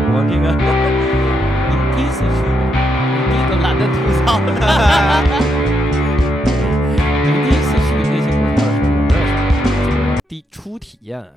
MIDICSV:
0, 0, Header, 1, 4, 480
1, 0, Start_track
1, 0, Key_signature, 2, "major"
1, 0, Tempo, 531444
1, 545, Time_signature, 4, 2, 24, 8
1, 9211, End_track
2, 0, Start_track
2, 0, Title_t, "Overdriven electric guitar"
2, 0, Program_c, 0, 29
2, 0, Note_on_c, 0, 50, 72
2, 0, Note_on_c, 0, 57, 90
2, 0, Note_on_c, 0, 62, 82
2, 0, Note_on_c, 0, 66, 92
2, 526, Note_off_c, 0, 50, 0
2, 529, Note_off_c, 0, 57, 0
2, 532, Note_off_c, 0, 62, 0
2, 536, Note_on_c, 0, 48, 84
2, 538, Note_off_c, 0, 66, 0
2, 544, Note_on_c, 0, 52, 82
2, 547, Note_on_c, 0, 55, 81
2, 553, Note_on_c, 0, 60, 82
2, 559, Note_on_c, 0, 67, 85
2, 2446, Note_off_c, 0, 48, 0
2, 2450, Note_off_c, 0, 52, 0
2, 2452, Note_off_c, 0, 55, 0
2, 2455, Note_off_c, 0, 60, 0
2, 2458, Note_off_c, 0, 67, 0
2, 2467, Note_on_c, 0, 48, 85
2, 2473, Note_on_c, 0, 52, 88
2, 2478, Note_on_c, 0, 55, 84
2, 2485, Note_on_c, 0, 60, 89
2, 2485, Note_on_c, 0, 67, 97
2, 4371, Note_off_c, 0, 48, 0
2, 4374, Note_off_c, 0, 52, 0
2, 4377, Note_off_c, 0, 55, 0
2, 4380, Note_off_c, 0, 60, 0
2, 4380, Note_off_c, 0, 67, 0
2, 4392, Note_on_c, 0, 50, 79
2, 4402, Note_on_c, 0, 57, 79
2, 4408, Note_on_c, 0, 62, 91
2, 4412, Note_on_c, 0, 66, 89
2, 6293, Note_off_c, 0, 50, 0
2, 6298, Note_off_c, 0, 57, 0
2, 6304, Note_on_c, 0, 50, 85
2, 6312, Note_off_c, 0, 62, 0
2, 6312, Note_on_c, 0, 57, 80
2, 6316, Note_on_c, 0, 62, 87
2, 6324, Note_off_c, 0, 66, 0
2, 6327, Note_on_c, 0, 66, 79
2, 8210, Note_off_c, 0, 50, 0
2, 8214, Note_off_c, 0, 57, 0
2, 8224, Note_on_c, 0, 43, 86
2, 8230, Note_on_c, 0, 50, 77
2, 8235, Note_on_c, 0, 55, 99
2, 8236, Note_off_c, 0, 62, 0
2, 8237, Note_off_c, 0, 66, 0
2, 8237, Note_on_c, 0, 59, 88
2, 8240, Note_on_c, 0, 62, 92
2, 8240, Note_on_c, 0, 67, 82
2, 9211, Note_off_c, 0, 43, 0
2, 9211, Note_off_c, 0, 50, 0
2, 9211, Note_off_c, 0, 55, 0
2, 9211, Note_off_c, 0, 59, 0
2, 9211, Note_off_c, 0, 62, 0
2, 9211, Note_off_c, 0, 67, 0
2, 9211, End_track
3, 0, Start_track
3, 0, Title_t, "Fingered electric bass"
3, 0, Program_c, 1, 33
3, 67, Note_on_c, 1, 45, 82
3, 263, Note_off_c, 1, 45, 0
3, 307, Note_on_c, 1, 38, 81
3, 503, Note_off_c, 1, 38, 0
3, 538, Note_on_c, 1, 36, 92
3, 935, Note_off_c, 1, 36, 0
3, 1020, Note_on_c, 1, 36, 83
3, 1219, Note_off_c, 1, 36, 0
3, 1264, Note_on_c, 1, 31, 82
3, 1462, Note_off_c, 1, 31, 0
3, 1511, Note_on_c, 1, 36, 80
3, 1902, Note_off_c, 1, 36, 0
3, 1989, Note_on_c, 1, 33, 83
3, 2185, Note_off_c, 1, 33, 0
3, 2226, Note_on_c, 1, 36, 74
3, 2423, Note_off_c, 1, 36, 0
3, 2472, Note_on_c, 1, 36, 84
3, 2666, Note_off_c, 1, 36, 0
3, 2703, Note_on_c, 1, 48, 81
3, 2901, Note_off_c, 1, 48, 0
3, 2948, Note_on_c, 1, 36, 86
3, 3143, Note_off_c, 1, 36, 0
3, 3180, Note_on_c, 1, 36, 75
3, 3379, Note_off_c, 1, 36, 0
3, 3427, Note_on_c, 1, 48, 81
3, 3623, Note_off_c, 1, 48, 0
3, 3661, Note_on_c, 1, 36, 84
3, 3860, Note_off_c, 1, 36, 0
3, 3900, Note_on_c, 1, 43, 82
3, 4099, Note_off_c, 1, 43, 0
3, 4153, Note_on_c, 1, 36, 79
3, 4346, Note_off_c, 1, 36, 0
3, 4388, Note_on_c, 1, 38, 93
3, 4781, Note_off_c, 1, 38, 0
3, 4871, Note_on_c, 1, 38, 81
3, 5065, Note_off_c, 1, 38, 0
3, 5102, Note_on_c, 1, 33, 81
3, 5300, Note_off_c, 1, 33, 0
3, 5340, Note_on_c, 1, 38, 83
3, 5735, Note_off_c, 1, 38, 0
3, 5811, Note_on_c, 1, 35, 88
3, 6013, Note_off_c, 1, 35, 0
3, 6053, Note_on_c, 1, 38, 80
3, 6254, Note_off_c, 1, 38, 0
3, 6300, Note_on_c, 1, 38, 83
3, 6499, Note_off_c, 1, 38, 0
3, 6535, Note_on_c, 1, 50, 87
3, 6736, Note_off_c, 1, 50, 0
3, 6775, Note_on_c, 1, 38, 77
3, 6975, Note_off_c, 1, 38, 0
3, 7018, Note_on_c, 1, 38, 82
3, 7217, Note_off_c, 1, 38, 0
3, 7255, Note_on_c, 1, 50, 91
3, 7455, Note_off_c, 1, 50, 0
3, 7490, Note_on_c, 1, 38, 84
3, 7693, Note_off_c, 1, 38, 0
3, 7734, Note_on_c, 1, 45, 81
3, 7935, Note_off_c, 1, 45, 0
3, 7968, Note_on_c, 1, 38, 86
3, 8171, Note_off_c, 1, 38, 0
3, 8215, Note_on_c, 1, 31, 84
3, 8613, Note_off_c, 1, 31, 0
3, 8705, Note_on_c, 1, 31, 91
3, 8901, Note_off_c, 1, 31, 0
3, 8944, Note_on_c, 1, 38, 81
3, 9141, Note_off_c, 1, 38, 0
3, 9181, Note_on_c, 1, 31, 83
3, 9211, Note_off_c, 1, 31, 0
3, 9211, End_track
4, 0, Start_track
4, 0, Title_t, "Drums"
4, 4388, Note_on_c, 9, 36, 98
4, 4388, Note_on_c, 9, 42, 77
4, 4478, Note_off_c, 9, 36, 0
4, 4479, Note_off_c, 9, 42, 0
4, 4630, Note_on_c, 9, 42, 64
4, 4721, Note_off_c, 9, 42, 0
4, 4747, Note_on_c, 9, 36, 91
4, 4838, Note_off_c, 9, 36, 0
4, 4867, Note_on_c, 9, 42, 86
4, 4878, Note_on_c, 9, 38, 97
4, 4957, Note_off_c, 9, 42, 0
4, 4968, Note_off_c, 9, 38, 0
4, 5111, Note_on_c, 9, 42, 61
4, 5202, Note_off_c, 9, 42, 0
4, 5350, Note_on_c, 9, 42, 86
4, 5440, Note_off_c, 9, 42, 0
4, 5587, Note_on_c, 9, 36, 73
4, 5594, Note_on_c, 9, 42, 57
4, 5678, Note_off_c, 9, 36, 0
4, 5684, Note_off_c, 9, 42, 0
4, 5829, Note_on_c, 9, 42, 80
4, 5840, Note_on_c, 9, 38, 111
4, 5919, Note_off_c, 9, 42, 0
4, 5930, Note_off_c, 9, 38, 0
4, 6072, Note_on_c, 9, 42, 60
4, 6162, Note_off_c, 9, 42, 0
4, 6304, Note_on_c, 9, 36, 98
4, 6306, Note_on_c, 9, 42, 87
4, 6394, Note_off_c, 9, 36, 0
4, 6396, Note_off_c, 9, 42, 0
4, 6542, Note_on_c, 9, 42, 59
4, 6632, Note_off_c, 9, 42, 0
4, 6778, Note_on_c, 9, 42, 78
4, 6781, Note_on_c, 9, 36, 82
4, 6789, Note_on_c, 9, 38, 101
4, 6868, Note_off_c, 9, 42, 0
4, 6871, Note_off_c, 9, 36, 0
4, 6879, Note_off_c, 9, 38, 0
4, 7018, Note_on_c, 9, 42, 67
4, 7021, Note_on_c, 9, 36, 91
4, 7108, Note_off_c, 9, 42, 0
4, 7111, Note_off_c, 9, 36, 0
4, 7261, Note_on_c, 9, 42, 89
4, 7351, Note_off_c, 9, 42, 0
4, 7507, Note_on_c, 9, 42, 59
4, 7597, Note_off_c, 9, 42, 0
4, 7736, Note_on_c, 9, 42, 96
4, 7747, Note_on_c, 9, 38, 111
4, 7826, Note_off_c, 9, 42, 0
4, 7837, Note_off_c, 9, 38, 0
4, 7979, Note_on_c, 9, 42, 66
4, 8070, Note_off_c, 9, 42, 0
4, 8214, Note_on_c, 9, 42, 95
4, 8218, Note_on_c, 9, 36, 110
4, 8304, Note_off_c, 9, 42, 0
4, 8308, Note_off_c, 9, 36, 0
4, 8460, Note_on_c, 9, 42, 62
4, 8550, Note_off_c, 9, 42, 0
4, 8582, Note_on_c, 9, 36, 79
4, 8672, Note_off_c, 9, 36, 0
4, 8709, Note_on_c, 9, 42, 88
4, 8719, Note_on_c, 9, 38, 103
4, 8799, Note_off_c, 9, 42, 0
4, 8810, Note_off_c, 9, 38, 0
4, 8946, Note_on_c, 9, 42, 60
4, 9036, Note_off_c, 9, 42, 0
4, 9179, Note_on_c, 9, 42, 88
4, 9211, Note_off_c, 9, 42, 0
4, 9211, End_track
0, 0, End_of_file